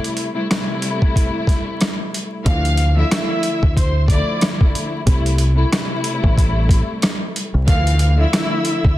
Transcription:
Already playing: string section C3 G3 A3 E4
0.04 closed hi-hat
0.17 closed hi-hat
0.32 string section C3 G3 A3 E4
0.48 string section C3 G3 A3 E4, cross-stick, snare, closed hi-hat
0.82 closed hi-hat
1.02 kick
1.16 kick, closed hi-hat
1.47 kick, snare, closed hi-hat
1.81 cross-stick, snare, closed hi-hat
2.14 closed hi-hat
2.44 fingered electric bass D2, string section D3 E3 F3 A3, violin section F5 F6, kick, closed hi-hat
2.65 closed hi-hat
2.77 closed hi-hat
2.94 string section D3 F3 A3 E4, violin section E5
2.98 violin section E6
3.09 string section D3 F3 A3 E4, cross-stick, snare, closed hi-hat
3.43 closed hi-hat
3.63 fingered electric bass D2, kick
3.77 violin section C5 C6, kick, closed hi-hat
4.08 string section D3 F3 A3 E4, violin section D5 D6, kick, closed hi-hat
4.41 cross-stick, snare, closed hi-hat
4.61 kick
4.75 closed hi-hat
5.04 fingered electric bass C2, string section C3 G3 A3 E4, kick, closed hi-hat
5.26 closed hi-hat
5.38 closed hi-hat
5.54 string section C3 G3 A3 E4
5.70 string section C3 G3 A3 E4, cross-stick, snare, closed hi-hat
6.04 closed hi-hat
6.24 fingered electric bass A1, kick
6.38 kick, closed hi-hat
6.69 kick, closed hi-hat
7.02 cross-stick, snare, closed hi-hat
7.36 closed hi-hat
7.54 fingered electric bass C2
7.66 fingered electric bass D2, string section D3 E3 F3 A3, violin section F5 F6, kick, closed hi-hat
7.87 closed hi-hat
7.99 closed hi-hat
8.16 string section D3 F3 A3 E4
8.20 violin section E5 E6
8.31 string section D3 F3 A3 E4, cross-stick, snare, closed hi-hat
8.65 closed hi-hat
8.85 fingered electric bass D2, kick

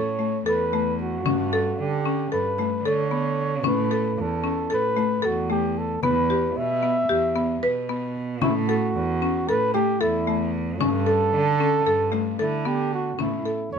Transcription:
Already playing: cello A2, marimba A4, flugelhorn C#5
0.19 marimba A3
0.46 cello E2, marimba A4, flugelhorn B4
0.73 marimba A3
1.00 flugelhorn F#4, frame drum
1.25 cello G2, marimba C#4, frame drum
1.53 marimba A4
1.78 cello D3, flugelhorn G4
2.06 marimba C#4
2.32 cello G2, marimba A4, flugelhorn B4, frame drum
2.58 marimba A3, frame drum
2.84 cello D3, marimba A4, flugelhorn C#5, frame drum
3.11 marimba B3, frame drum
3.63 cello A2, marimba C#4, flugelhorn B4, frame drum
3.91 marimba A4
4.17 cello E2, flugelhorn A4
4.44 marimba C#4
4.70 cello A2, marimba A4, flugelhorn B4
4.97 marimba A3, frame drum
5.22 cello E2, flugelhorn F#4, marimba A4
5.50 marimba A3, flugelhorn G4
5.77 flugelhorn A4, frame drum
6.03 cello E2, marimba B3, flugelhorn B4, frame drum
6.30 marimba G4
6.56 cello B2, flugelhorn E5
6.83 marimba B3
7.09 cello E2, marimba G4
7.36 marimba B3, frame drum
7.63 cello B2, marimba B4
7.90 marimba B3
8.15 frame drum
8.42 cello A2, marimba C#4, flugelhorn E4, frame drum
8.68 flugelhorn F#4, marimba A4
8.95 cello E2
9.22 marimba C#4
9.48 cello A2, marimba A4, flugelhorn B4
9.74 marimba A3, flugelhorn G4, frame drum
10.01 cello E2, flugelhorn E4, marimba A4
10.28 marimba A3
10.53 frame drum
10.80 cello G2, marimba C#4, flugelhorn A4, frame drum
11.06 marimba A4
11.33 cello D3
11.60 marimba C#4, frame drum
11.86 cello G2, marimba A4
12.12 marimba A3, frame drum
12.39 cello D3, flugelhorn E4, marimba A4
12.65 marimba B3, flugelhorn G4
12.93 flugelhorn F#4, frame drum
13.18 cello A2, marimba C#4, flugelhorn E4, frame drum
13.45 marimba A4
13.72 cello E2, flugelhorn C#5

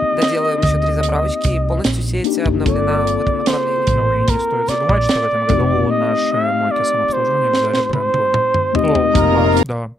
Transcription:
Already playing: tine electric piano A#3 C4 D#4 G4, flugelhorn D#5
0.02 muted fingered electric bass stroke
0.22 snare, closed hi-hat
0.62 fingered electric bass D2, kick, closed hi-hat
1.03 closed hi-hat
1.44 fingered electric bass C2, kick, closed hi-hat
1.84 fingered electric bass A#1, snare, closed hi-hat
2.24 tine electric piano A#3 D4 D#4 G4, closed hi-hat
2.45 fingered electric bass F#1, kick
2.65 fingered electric bass G1, tine electric piano A#3 C4 F4 A4, flugelhorn D5, kick, closed hi-hat
3.07 closed hi-hat
3.27 muted fingered electric bass stroke, kick
3.46 flugelhorn C5, snare, closed hi-hat
3.87 fingered electric bass A1, kick, closed hi-hat
4.28 flugelhorn A#4, kick, closed hi-hat
4.68 flugelhorn D5, muted fingered electric bass stroke, snare, closed hi-hat
4.89 fingered electric bass A#1, kick
5.09 snare, closed hi-hat
5.48 fingered electric bass F1, tine electric piano A3 C4 D#4 G4, kick, closed hi-hat
5.90 flugelhorn D#5
6.32 flugelhorn F5
6.71 flugelhorn D5
7.13 flugelhorn C5
7.54 snare
7.74 snare
7.93 flugelhorn C5, high tom
8.14 high tom
8.34 mid tom
8.54 mid tom
8.73 tine electric piano A3 C4 D#4 G4, flugelhorn D#5, floor tom
8.95 floor tom
9.13 fingered electric bass F1, horn section C3 A#3 F4, tine electric piano A#3 C4 D#4 G4, violin section A#4 A#5, kick, closed hi-hat
9.54 tine electric piano A#3 C4 D#4 G4, closed hi-hat

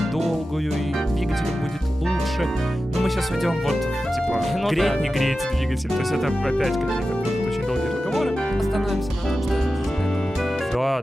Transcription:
Already playing: upright bass A#1, steel-string acoustic guitar A#2 G#3 C4 D4, trumpet section D4 A#4 C5 F5
0.18 grand piano A#3 D4 F4 A#4, snare, open hi-hat
0.31 upright bass D#2, steel-string acoustic guitar D#3 G3 D4 F4, open hi-hat
0.70 steel-string acoustic guitar D#3 G3 D4 F4, snare, closed hi-hat
0.92 grand piano A#3 D4 F4 G4, trumpet section F4 D5 D#5 G5, open hi-hat
1.06 upright bass A#1, steel-string acoustic guitar D#3 G3 D4 F4, open hi-hat
1.29 trumpet section F4 D5 D#5 G5, kick
1.43 steel-string acoustic guitar D#3 G3 D4 F4, snare, closed hi-hat
1.69 open hi-hat
1.81 upright bass C2, steel-string acoustic guitar C4 D#4 A#4 D5, open hi-hat
2.04 trumpet section D#4 C5 D5 A#5
2.17 steel-string acoustic guitar C4 D#4 A#4 D5, snare, closed hi-hat
2.41 grand piano A3 C#4 D#4 F#4, open hi-hat
2.55 upright bass B1, steel-string acoustic guitar B3 D#4 A4 C#5, trumpet section D#4 B4 C#5 D#5, open hi-hat
2.92 steel-string acoustic guitar B3 D#4 A4 C#5, saxophone section A4, snare, closed hi-hat
3.16 trumpet section D4 A#4 C5 G5, open hi-hat
3.29 upright bass A#1, grand piano A3 C4 D4 F4, steel-string acoustic guitar A#3 D4 A4 C5, saxophone section A#4, open hi-hat
3.67 grand piano A3 C4 D4 G4, steel-string acoustic guitar A#3 D4 A4 C5, saxophone section C5, snare, closed hi-hat
3.91 trumpet section D4 A#4 C5 A5
4.03 upright bass F1, steel-string acoustic guitar A#3 D4 A4 C5, saxophone section F5, open hi-hat
4.27 grand piano A3 C4 D4 F4
4.40 steel-string acoustic guitar A#3 D4 A4 C5, snare, closed hi-hat
4.66 open hi-hat
4.76 upright bass A1, steel-string acoustic guitar A3 D#4 G4 C5, grand piano A3 C4 D#4 G4, trumpet section D#4 A4 C5 G5, saxophone section D5, open hi-hat
5.14 steel-string acoustic guitar A3 D#4 G4 C5, saxophone section C5, snare, closed hi-hat
5.38 trumpet section D4 A4 C5 A5, muted upright bass stroke, open hi-hat
5.50 upright bass D2, steel-string acoustic guitar D3 A3 C4 F#4, open hi-hat
5.88 upright bass F#1, steel-string acoustic guitar D3 A3 C4 F#4, saxophone section F#4, snare, closed hi-hat
6.12 grand piano A#3 C4 F4 A4, open hi-hat
6.26 upright bass G1, steel-string acoustic guitar G3 C4 F4 A#4, saxophone section G4, open hi-hat
6.62 steel-string acoustic guitar G3 C4 F4 A#4, saxophone section F4, snare, closed hi-hat
6.86 grand piano A#3 C4 F4 A4, trumpet section F4 A#4 C5 A5, open hi-hat
6.99 upright bass A#1, steel-string acoustic guitar G3 C4 F4 A#4, saxophone section G4, open hi-hat
7.24 saxophone section A4, snare, ride
7.38 steel-string acoustic guitar G3 C4 F4 A#4
7.62 saxophone section B4, open hi-hat
7.75 upright bass D2, steel-string acoustic guitar D3 A3 C4 F4, grand piano C4 E4 F4 A4, open hi-hat
8.12 steel-string acoustic guitar D3 A3 C4 F4, saxophone section A4, snare, closed hi-hat
8.36 trumpet section F4 B4 D5 G5, saxophone section G4, open hi-hat
8.49 upright bass G1, steel-string acoustic guitar G2 F3 B3 D4, high tom
8.62 high tom
8.74 high tom
8.86 steel-string acoustic guitar G2 F3 B3 D4, snare
9.10 kick, crash
9.22 upright bass C2, steel-string acoustic guitar C3 E3 B3 D4, grand piano C3 B3 D4 E4 G4, saxophone section G3 B3 D4 E4
9.47 saxophone section E3 B3 D4 G4, kick, crash
9.60 upright bass D2, steel-string acoustic guitar C3 E3 B3 D4, hi-hat pedal
9.84 saxophone section D4 E4 G4 A4, kick, ride
9.97 upright bass F#2, steel-string acoustic guitar C3 E3 B3 D4
10.35 upright bass E2, steel-string acoustic guitar C3 E3 B3 D4, saxophone section G3 D4 E4 B4, hi-hat pedal, ride
10.59 saxophone section A#3 F4 G4 C#5, ride
10.71 upright bass D#2, steel-string acoustic guitar D#3, ride

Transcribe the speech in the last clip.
долгую, и двигателю будет лучше. Но мы сейчас уйдем вот в, типа, ну, греть, да, не да, греть да. двигатель. То есть это опять какие-то будут очень долгие разговоры. Остановимся на том, что дизельное топливо. Да,